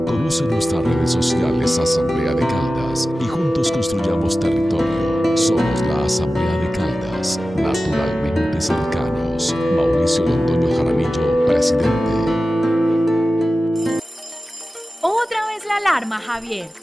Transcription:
0, 0, Header, 1, 2, 480
1, 0, Start_track
1, 0, Key_signature, 1, "minor"
1, 0, Tempo, 784314
1, 1483, Time_signature, 4, 2, 24, 8
1, 8566, End_track
2, 0, Start_track
2, 0, Title_t, "Nylon-string guitar"
2, 0, Program_c, 0, 24
2, 0, Note_on_c, 0, 40, 65
2, 0, Note_on_c, 0, 67, 55
2, 41, Note_on_c, 0, 52, 55
2, 314, Note_off_c, 0, 67, 0
2, 316, Note_on_c, 0, 67, 49
2, 521, Note_on_c, 0, 47, 57
2, 789, Note_off_c, 0, 67, 0
2, 796, Note_on_c, 0, 67, 51
2, 989, Note_off_c, 0, 52, 0
2, 997, Note_on_c, 0, 52, 51
2, 1002, Note_off_c, 0, 47, 0
2, 1002, Note_on_c, 0, 59, 50
2, 1271, Note_off_c, 0, 67, 0
2, 1278, Note_on_c, 0, 67, 56
2, 1457, Note_off_c, 0, 59, 0
2, 1459, Note_off_c, 0, 67, 0
2, 1475, Note_on_c, 0, 48, 63
2, 1480, Note_on_c, 0, 64, 60
2, 1485, Note_off_c, 0, 40, 0
2, 1949, Note_off_c, 0, 52, 0
2, 1956, Note_on_c, 0, 52, 50
2, 1959, Note_off_c, 0, 48, 0
2, 2233, Note_off_c, 0, 64, 0
2, 2240, Note_on_c, 0, 64, 53
2, 2442, Note_on_c, 0, 43, 57
2, 2714, Note_off_c, 0, 64, 0
2, 2721, Note_on_c, 0, 64, 54
2, 2919, Note_off_c, 0, 52, 0
2, 2930, Note_on_c, 0, 52, 58
2, 2933, Note_on_c, 0, 60, 49
2, 3198, Note_off_c, 0, 64, 0
2, 3209, Note_on_c, 0, 64, 63
2, 3377, Note_off_c, 0, 43, 0
2, 3383, Note_off_c, 0, 60, 0
2, 3406, Note_off_c, 0, 52, 0
2, 3409, Note_off_c, 0, 64, 0
2, 3409, Note_on_c, 0, 47, 66
2, 3413, Note_on_c, 0, 54, 53
2, 3415, Note_on_c, 0, 57, 56
2, 3421, Note_on_c, 0, 63, 50
2, 3424, Note_on_c, 0, 66, 64
2, 3880, Note_off_c, 0, 54, 0
2, 3888, Note_on_c, 0, 54, 53
2, 4154, Note_off_c, 0, 63, 0
2, 4162, Note_on_c, 0, 63, 49
2, 4363, Note_on_c, 0, 42, 58
2, 4366, Note_off_c, 0, 47, 0
2, 4634, Note_off_c, 0, 66, 0
2, 4637, Note_on_c, 0, 64, 52
2, 4738, Note_off_c, 0, 64, 0
2, 4738, Note_on_c, 0, 66, 40
2, 4842, Note_off_c, 0, 54, 0
2, 4846, Note_off_c, 0, 57, 0
2, 4849, Note_on_c, 0, 54, 54
2, 4853, Note_on_c, 0, 57, 48
2, 5109, Note_off_c, 0, 63, 0
2, 5116, Note_on_c, 0, 63, 55
2, 5298, Note_off_c, 0, 42, 0
2, 5298, Note_off_c, 0, 63, 0
2, 5301, Note_off_c, 0, 54, 0
2, 5318, Note_on_c, 0, 40, 65
2, 5322, Note_off_c, 0, 66, 0
2, 5325, Note_on_c, 0, 67, 59
2, 5327, Note_off_c, 0, 57, 0
2, 5805, Note_on_c, 0, 52, 55
2, 6078, Note_on_c, 0, 62, 44
2, 6281, Note_on_c, 0, 47, 54
2, 6547, Note_off_c, 0, 67, 0
2, 6555, Note_on_c, 0, 67, 51
2, 6748, Note_off_c, 0, 52, 0
2, 6755, Note_on_c, 0, 52, 54
2, 6762, Note_off_c, 0, 47, 0
2, 6762, Note_on_c, 0, 59, 47
2, 7025, Note_off_c, 0, 62, 0
2, 7032, Note_on_c, 0, 62, 53
2, 7216, Note_off_c, 0, 62, 0
2, 7217, Note_off_c, 0, 59, 0
2, 7217, Note_off_c, 0, 67, 0
2, 7234, Note_off_c, 0, 52, 0
2, 7235, Note_off_c, 0, 40, 0
2, 7237, Note_on_c, 0, 45, 70
2, 7241, Note_on_c, 0, 52, 53
2, 7246, Note_on_c, 0, 60, 53
2, 7249, Note_on_c, 0, 64, 56
2, 7252, Note_on_c, 0, 69, 56
2, 7501, Note_off_c, 0, 52, 0
2, 7508, Note_on_c, 0, 52, 57
2, 7722, Note_off_c, 0, 60, 0
2, 7729, Note_on_c, 0, 60, 54
2, 7994, Note_off_c, 0, 69, 0
2, 8001, Note_on_c, 0, 69, 51
2, 8199, Note_off_c, 0, 64, 0
2, 8206, Note_on_c, 0, 64, 54
2, 8474, Note_off_c, 0, 60, 0
2, 8481, Note_on_c, 0, 60, 55
2, 8566, Note_off_c, 0, 45, 0
2, 8566, Note_off_c, 0, 52, 0
2, 8566, Note_off_c, 0, 60, 0
2, 8566, Note_off_c, 0, 64, 0
2, 8566, Note_off_c, 0, 69, 0
2, 8566, End_track
0, 0, End_of_file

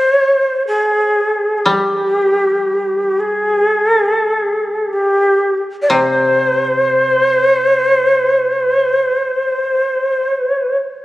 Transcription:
0, 0, Header, 1, 3, 480
1, 0, Start_track
1, 0, Tempo, 500000
1, 10606, End_track
2, 0, Start_track
2, 0, Title_t, "Shakuhachi"
2, 0, Program_c, 0, 77
2, 0, Note_on_c, 0, 72, 60
2, 611, Note_off_c, 0, 72, 0
2, 647, Note_on_c, 0, 68, 56
2, 1514, Note_off_c, 0, 68, 0
2, 1514, Note_on_c, 0, 68, 37
2, 1610, Note_on_c, 0, 67, 57
2, 1624, Note_off_c, 0, 68, 0
2, 3072, Note_on_c, 0, 68, 66
2, 3087, Note_off_c, 0, 67, 0
2, 3667, Note_off_c, 0, 68, 0
2, 3667, Note_on_c, 0, 69, 66
2, 3821, Note_off_c, 0, 69, 0
2, 3821, Note_on_c, 0, 68, 66
2, 3994, Note_off_c, 0, 68, 0
2, 3994, Note_on_c, 0, 69, 66
2, 4157, Note_off_c, 0, 69, 0
2, 4157, Note_on_c, 0, 68, 66
2, 4732, Note_on_c, 0, 67, 58
2, 4746, Note_off_c, 0, 68, 0
2, 5386, Note_off_c, 0, 67, 0
2, 5589, Note_on_c, 0, 74, 46
2, 5658, Note_on_c, 0, 72, 70
2, 5672, Note_off_c, 0, 74, 0
2, 10347, Note_off_c, 0, 72, 0
2, 10606, End_track
3, 0, Start_track
3, 0, Title_t, "Koto"
3, 0, Program_c, 1, 107
3, 1589, Note_on_c, 1, 55, 36
3, 4581, Note_off_c, 1, 55, 0
3, 5662, Note_on_c, 1, 48, 44
3, 8571, Note_off_c, 1, 48, 0
3, 10606, End_track
0, 0, End_of_file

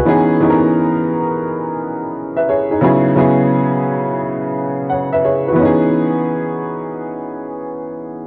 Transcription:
0, 0, Header, 1, 2, 480
1, 0, Start_track
1, 0, Tempo, 689655
1, 38, Time_signature, 4, 2, 24, 8
1, 5754, End_track
2, 0, Start_track
2, 0, Title_t, "Upright piano"
2, 0, Program_c, 0, 0
2, 0, Control_c, 0, 64, 127
2, 0, Note_on_c, 0, 66, 51
2, 0, Note_on_c, 0, 71, 64
2, 35, Note_on_c, 0, 52, 81
2, 42, Note_on_c, 0, 59, 75
2, 45, Control_c, 0, 64, 0
2, 47, Note_on_c, 0, 61, 79
2, 53, Note_on_c, 0, 63, 74
2, 59, Note_on_c, 0, 68, 97
2, 182, Control_c, 0, 64, 127
2, 188, Note_off_c, 0, 71, 0
2, 190, Note_off_c, 0, 66, 0
2, 225, Note_off_c, 0, 52, 0
2, 228, Note_off_c, 0, 59, 0
2, 231, Note_off_c, 0, 61, 0
2, 234, Note_off_c, 0, 63, 0
2, 237, Note_off_c, 0, 68, 0
2, 279, Note_on_c, 0, 52, 82
2, 285, Note_on_c, 0, 59, 73
2, 292, Note_on_c, 0, 61, 69
2, 295, Note_on_c, 0, 63, 74
2, 300, Note_on_c, 0, 68, 74
2, 346, Note_on_c, 0, 70, 84
2, 349, Note_off_c, 0, 68, 0
2, 955, Note_off_c, 0, 52, 0
2, 958, Note_off_c, 0, 59, 0
2, 962, Note_off_c, 0, 61, 0
2, 964, Note_off_c, 0, 63, 0
2, 989, Note_off_c, 0, 70, 0
2, 1646, Note_on_c, 0, 76, 63
2, 1649, Note_on_c, 0, 71, 56
2, 1719, Note_off_c, 0, 76, 0
2, 1720, Note_off_c, 0, 71, 0
2, 1731, Note_on_c, 0, 73, 71
2, 1736, Note_on_c, 0, 68, 61
2, 1875, Note_off_c, 0, 73, 0
2, 1877, Note_off_c, 0, 68, 0
2, 1887, Note_on_c, 0, 68, 61
2, 1893, Note_on_c, 0, 63, 54
2, 1955, Note_on_c, 0, 49, 84
2, 1962, Note_on_c, 0, 54, 80
2, 1966, Control_c, 0, 64, 0
2, 1966, Note_on_c, 0, 59, 75
2, 1967, Note_off_c, 0, 68, 0
2, 1969, Note_on_c, 0, 61, 77
2, 1975, Note_on_c, 0, 64, 80
2, 1978, Note_on_c, 0, 68, 90
2, 2095, Control_c, 0, 64, 127
2, 2113, Note_off_c, 0, 63, 0
2, 2145, Note_off_c, 0, 49, 0
2, 2148, Note_off_c, 0, 54, 0
2, 2150, Note_off_c, 0, 59, 0
2, 2152, Note_off_c, 0, 61, 0
2, 2154, Note_off_c, 0, 64, 0
2, 2156, Note_off_c, 0, 68, 0
2, 2196, Note_on_c, 0, 49, 78
2, 2200, Note_on_c, 0, 54, 75
2, 2206, Note_on_c, 0, 59, 70
2, 2209, Note_on_c, 0, 61, 71
2, 2214, Note_on_c, 0, 64, 75
2, 2218, Note_on_c, 0, 68, 90
2, 2874, Note_off_c, 0, 49, 0
2, 2876, Note_off_c, 0, 54, 0
2, 2879, Note_off_c, 0, 59, 0
2, 2880, Note_off_c, 0, 61, 0
2, 2883, Note_off_c, 0, 64, 0
2, 2885, Note_off_c, 0, 68, 0
2, 3409, Note_on_c, 0, 78, 55
2, 3414, Note_on_c, 0, 73, 46
2, 3554, Note_off_c, 0, 78, 0
2, 3556, Note_off_c, 0, 73, 0
2, 3568, Note_on_c, 0, 76, 68
2, 3573, Note_on_c, 0, 71, 52
2, 3640, Note_off_c, 0, 76, 0
2, 3642, Note_off_c, 0, 71, 0
2, 3649, Note_on_c, 0, 73, 68
2, 3654, Note_on_c, 0, 68, 55
2, 3794, Note_off_c, 0, 73, 0
2, 3797, Note_off_c, 0, 68, 0
2, 3809, Note_on_c, 0, 71, 58
2, 3813, Note_on_c, 0, 66, 50
2, 3845, Note_on_c, 0, 52, 81
2, 3867, Note_on_c, 0, 59, 76
2, 3885, Control_c, 0, 64, 0
2, 3890, Note_on_c, 0, 61, 73
2, 3911, Note_on_c, 0, 63, 74
2, 3934, Note_on_c, 0, 68, 92
2, 4008, Control_c, 0, 64, 127
2, 4031, Note_off_c, 0, 71, 0
2, 4033, Note_off_c, 0, 66, 0
2, 5754, Note_off_c, 0, 52, 0
2, 5754, Note_off_c, 0, 59, 0
2, 5754, Note_off_c, 0, 61, 0
2, 5754, Note_off_c, 0, 63, 0
2, 5754, Note_off_c, 0, 68, 0
2, 5754, End_track
0, 0, End_of_file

